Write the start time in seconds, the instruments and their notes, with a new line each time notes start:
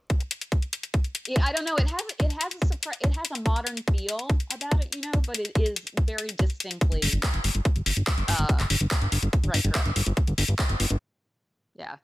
0.10 kick, closed hi-hat
0.20 closed hi-hat
0.31 closed hi-hat
0.41 closed hi-hat
0.52 kick, closed hi-hat
0.62 closed hi-hat
0.73 closed hi-hat
0.83 closed hi-hat
0.94 kick, closed hi-hat
1.04 closed hi-hat
1.15 closed hi-hat
1.25 closed hi-hat
1.36 kick, closed hi-hat
1.46 closed hi-hat
1.57 closed hi-hat
1.67 closed hi-hat
1.78 kick, closed hi-hat
1.88 closed hi-hat
1.99 closed hi-hat
2.09 closed hi-hat
2.20 kick, closed hi-hat
2.30 closed hi-hat
2.41 closed hi-hat
2.51 closed hi-hat
2.62 kick, closed hi-hat
2.72 closed hi-hat
2.83 closed hi-hat
2.93 closed hi-hat
3.04 kick, closed hi-hat
3.14 closed hi-hat
3.25 closed hi-hat
3.35 closed hi-hat
3.46 kick, closed hi-hat
3.56 closed hi-hat
3.67 closed hi-hat
3.77 closed hi-hat
3.88 kick, closed hi-hat
3.98 closed hi-hat
4.09 closed hi-hat
4.19 closed hi-hat
4.30 kick, closed hi-hat
4.40 closed hi-hat
4.50 closed hi-hat
4.61 closed hi-hat
4.71 kick, closed hi-hat
4.82 closed hi-hat
4.92 closed hi-hat
5.03 closed hi-hat
5.13 kick, closed hi-hat
5.24 closed hi-hat
5.34 closed hi-hat
5.45 closed hi-hat
5.55 kick, closed hi-hat
5.66 closed hi-hat
5.76 closed hi-hat
5.87 closed hi-hat
5.97 kick, closed hi-hat
6.08 closed hi-hat
6.18 closed hi-hat
6.29 closed hi-hat
6.39 kick, closed hi-hat
6.50 closed hi-hat
6.60 closed hi-hat
6.71 closed hi-hat
6.81 kick, closed hi-hat
6.92 analog synth bass G1, closed hi-hat
7.02 analog synth bass G1, open hi-hat
7.13 analog synth bass G1, closed hi-hat
7.23 kick, clap, closed hi-hat
7.34 analog synth bass G1, closed hi-hat
7.44 analog synth bass G1, open hi-hat
7.55 analog synth bass G1, closed hi-hat
7.65 kick, closed hi-hat
7.76 analog synth bass G1, closed hi-hat
7.86 analog synth bass G1, open hi-hat
7.97 analog synth bass G1, closed hi-hat
8.07 kick, clap, closed hi-hat
8.18 analog synth bass G1, closed hi-hat
8.28 analog synth bass G1, open hi-hat
8.39 analog synth bass G1, closed hi-hat
8.49 kick, closed hi-hat
8.60 analog synth bass G1, clap, closed hi-hat
8.70 analog synth bass G1, open hi-hat
8.81 analog synth bass G1, closed hi-hat
8.91 kick, clap, closed hi-hat
9.02 analog synth bass G1, closed hi-hat
9.12 analog synth bass G1, open hi-hat
9.23 analog synth bass G1, closed hi-hat
9.33 kick, closed hi-hat
9.44 analog synth bass G1, closed hi-hat
9.54 analog synth bass G1, open hi-hat
9.64 analog synth bass G1, closed hi-hat
9.75 kick, clap, closed hi-hat
9.85 analog synth bass G1, closed hi-hat
9.96 analog synth bass G1, open hi-hat
10.06 analog synth bass G1, closed hi-hat
10.17 kick, closed hi-hat
10.27 analog synth bass G1, closed hi-hat
10.38 analog synth bass G1, open hi-hat
10.48 analog synth bass G1
10.59 kick, clap, closed hi-hat
10.69 analog synth bass G1, closed hi-hat
10.80 analog synth bass G1, open hi-hat
10.90 analog synth bass G1, closed hi-hat